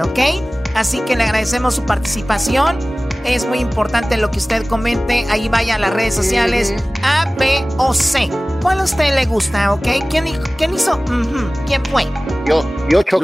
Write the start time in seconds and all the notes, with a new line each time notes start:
0.01 B1 C#3 A#3 C#4 D#4 F#4, kick, closed hi-hat, shaker
0.06 A#4
0.21 closed hi-hat, low woodblock
0.35 shaker
0.52 B1, shaker
0.66 finger snap, kick, closed hi-hat, shaker
0.83 B1, closed hi-hat
0.94 C#4 D#4 F#4, shaker
0.98 A#4
1.14 B1, shaker
1.27 kick, closed hi-hat, shaker
1.43 closed hi-hat
1.57 B1, shaker
1.74 closed hi-hat, shaker
1.88 kick, closed hi-hat, shaker
2.05 F#1, finger snap, closed hi-hat
2.19 shaker
2.36 low woodblock, shaker
2.46 B1 C#4 D#4 F#4, kick, closed hi-hat, shaker
2.51 A#4
2.67 closed hi-hat, low woodblock
2.81 shaker
2.97 B1, shaker
3.10 finger snap, kick, closed hi-hat, shaker
3.28 B1, closed hi-hat
3.39 C#4 D#4 F#4, shaker
3.43 A#4
3.59 B1, shaker
3.72 kick, closed hi-hat, shaker
3.89 closed hi-hat
4.03 B1, low woodblock, shaker
4.19 closed hi-hat, shaker
4.33 kick, closed hi-hat, shaker
4.50 F#1, finger snap, closed hi-hat
4.64 shaker
4.81 shaker
4.92 F#1 A#2 G#3 C#4 F4 G#4, kick, closed hi-hat, shaker
4.96 A#4
5.11 closed hi-hat, low woodblock
5.25 shaker
5.42 F#1, shaker
5.55 finger snap, kick, closed hi-hat, shaker
5.73 F#1, closed hi-hat
5.83 C#4 F4 G#4, shaker
5.88 A#4
6.04 F#1, shaker
6.17 kick, closed hi-hat, shaker
6.34 closed hi-hat
6.47 F#1, shaker
6.65 closed hi-hat, shaker
6.78 kick, closed hi-hat, shaker
6.95 F#2, finger snap, closed hi-hat
7.09 shaker
7.26 low woodblock, shaker
7.37 D2 C#3 F#3 C#4 E4 F#4, kick, closed hi-hat, shaker
7.41 A4
7.56 closed hi-hat, low woodblock
7.70 shaker
7.87 D2, shaker
8.00 finger snap, kick, closed hi-hat, shaker
8.17 D2, closed hi-hat
8.29 C#4 E4 F#4, shaker
8.33 A4
8.48 D2, shaker
8.61 kick, closed hi-hat, shaker
8.78 closed hi-hat
8.92 D2, low woodblock, shaker
9.09 closed hi-hat, shaker
9.22 kick, closed hi-hat, shaker
9.39 D2, finger snap, closed hi-hat
9.54 shaker
9.71 shaker
9.82 B1 A#3 C#4 D#4 F#4 C#5 C#6, kick, closed hi-hat, shaker
9.86 A#4
10.01 closed hi-hat, low woodblock
10.15 shaker
10.31 B1, shaker
10.45 finger snap, kick, closed hi-hat, shaker
10.62 B1, closed hi-hat
10.75 C#4 D#4 F#4, shaker
10.79 A#4
10.92 B1, shaker
11.07 kick, closed hi-hat, shaker
11.24 closed hi-hat
11.38 B1, shaker
11.55 closed hi-hat, shaker
11.68 kick, closed hi-hat, shaker
11.85 F#1, finger snap, closed hi-hat
11.99 shaker
12.16 low woodblock, shaker
12.27 B1 C#4 D#4 F#4, kick, closed hi-hat, shaker
12.31 A#4
12.47 closed hi-hat, low woodblock
12.61 shaker
12.77 B1, shaker
12.91 finger snap, kick, closed hi-hat, shaker